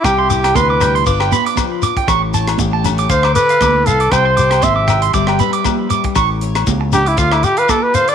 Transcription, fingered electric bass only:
X:1
M:4/4
L:1/8
Q:"Swing 16ths" 1/4=118
K:C
V:1 name="Fingered electric bass" clef=bass
C,,2 D,,2 G,,, z3 | A,,,2 A,,,2 D,, z D,, C,, | C,,2 _A,,,2 G,,, z3 | A,,,2 ^C,,2 D,, z3 |]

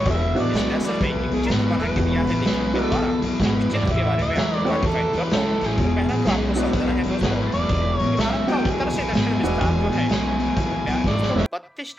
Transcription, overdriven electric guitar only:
X:1
M:4/4
L:1/8
Q:"Swing" 1/4=126
K:Emix
V:1 name="Overdriven electric guitar" clef=bass
[E,,B,,] [E,,B,,] [E,,C,] [E,,B,,] [E,,B,,] [E,,B,,] [E,,B,,] [E,,B,,] | [E,,B,,] [E,,B,,] [E,,C,] [E,,B,,] [E,,B,,] [E,,B,,] [E,,B,,] [E,,B,,] | [A,,E,] [A,,E,] [A,,F,] [A,,E,] [A,,E,] [A,,E,] [A,,E,] [A,,E,] | [E,,B,,] [E,,B,,] [E,,C,] [E,,B,,] [E,,B,,] [E,,B,,] [E,,B,,] [E,,B,,] |
[E,,B,,] [E,,B,,] [E,,C,] [E,,B,,] [E,,B,,] [E,,B,,] [E,,B,,] [E,,B,,] | [E,,B,,] [E,,B,,] [E,,C,] [E,,B,,] [E,,B,,] [E,,B,,] [E,,B,,] [E,,B,,] |]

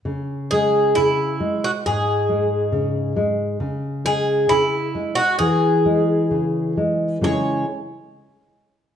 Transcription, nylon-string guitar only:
X:1
M:2/4
L:1/8
Q:1/4=67
K:C#m
V:1 name="Nylon-string guitar" clef=bass
C, G, C, G, | G,, G, C, G, | C, G, C, G, | E, G, C, G, |
[C,G,CEG] z3 |]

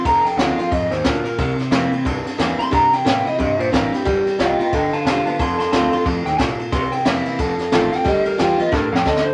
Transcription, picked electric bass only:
X:1
M:4/4
L:1/8
Q:"Swing" 1/4=180
K:Cmix
V:1 name="Picked electric bass" clef=bass
F,,, z D,, z F,, _E,, D,, z | C,, z F,, z C,, z E,, z | G,, z A,, z C, B,, A,,, z | G,,, z C,, z G,,, z E,,, z |
F,,, z D,, z F,, _E,, C,, z | C,, z F,, z F,,, z A,,, z | G,,, z E,, z G,, F,, D,, z |]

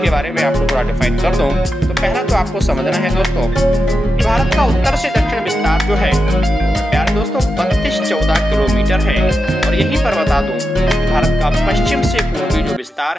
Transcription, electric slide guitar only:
X:1
M:4/4
L:1/8
Q:"Swing 16ths" 1/4=94
K:Ebdor
V:1 name="Electric slide guitar"
z8 | z4 z d e f- | f g3 f4 | e e4 c2 d- |
d2 e2 f4 |]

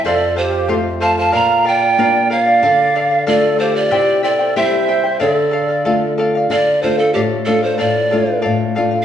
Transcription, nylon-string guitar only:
X:1
M:2/4
L:1/8
Q:1/4=93
K:Dm
V:1 name="Nylon-string guitar"
F,,2 [A,CF]2 | B,,2 [B,DF]2 | D,2 [A,DF]2 | C,2 [G,CE]2 |
D,2 [A,DF]2 | D, [A,DF] A,, [A,DF] | A,, [A,DF] A,, [A,DF] |]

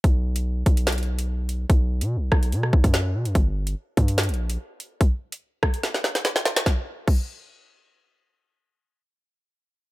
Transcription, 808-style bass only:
X:1
M:4/4
L:1/16
Q:1/4=145
K:Glyd
V:1 name="808-style bass" clef=bass
B,,,6 B,,,8- B,,,2 | B,,,3 B,,3/2 B,,,3/2 B,,,2 B,,2 B,,, F,,3 B,, F,, | G,,,4 z2 G,,3 _B,,,3 z4 | z16 |
z16 | z16 |]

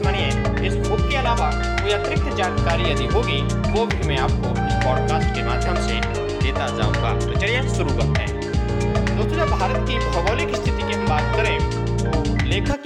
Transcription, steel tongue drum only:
X:1
M:4/4
L:1/16
Q:"Swing 16ths" 1/4=113
K:Bbmix
V:1 name="Steel tongue drum"
A, B4 A F F4 z3 A F | A, B4 A F z6 z A F | A, B4 A F z6 z A F | A, B4 A F z6 z A F |
A, B4 A F F4 z3 A F | A, B4 A F F3 A, D A, z F D |]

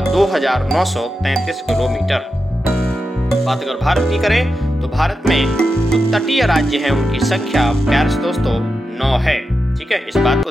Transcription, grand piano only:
X:1
M:4/4
L:1/8
Q:"Swing 16ths" 1/4=92
K:F#mix
V:1 name="Grand piano"
[F,G,CG]6- [F,G,CG] z | [F,B,DA]4 [E,B,=DG]4 | [K:Am] [G,A,CEA]4- [G,A,CEA] [G,A,CEA]3 | [F,A,B,DA]6- [F,A,B,DA] [E,G,B,DG] |]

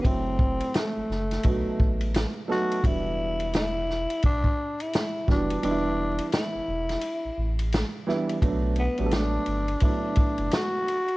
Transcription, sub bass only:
X:1
M:4/4
L:1/16
Q:"Swing 16ths" 1/4=86
K:Em
V:1 name="Sub bass" clef=bass
F,,,4 z F,,, F,,,2 B,,, A,,, A,,,3 z3 | E,,,6- E,,, z B,,,2 z4 =F,,,2 | E,,,4 z E,,, E,,,2 z A,,, A,,,3 z3 | B,,,3 A,,,3 G,,,2 z3 F,,, z4 |]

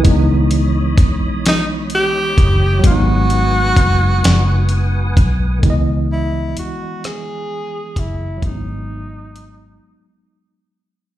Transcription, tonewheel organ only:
X:1
M:6/8
L:1/8
Q:3/8=43
K:C#m
V:1 name="Tonewheel organ"
[cdbd']6 | [Bfgd']6 | z6 | z6 |]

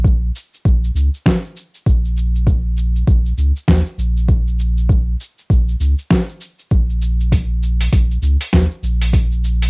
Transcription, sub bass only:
X:1
M:4/4
L:1/8
Q:"Swing 16ths" 1/4=99
K:Bbm
V:1 name="Sub bass" clef=bass
B,,, z B,,, D,, z2 B,,,2- | B,,,2 B,,, D,, E,, B,,,3- | B,,, z B,,, D,, z2 B,,,2- | B,,,2 B,,, D,, E,, B,,,3 |]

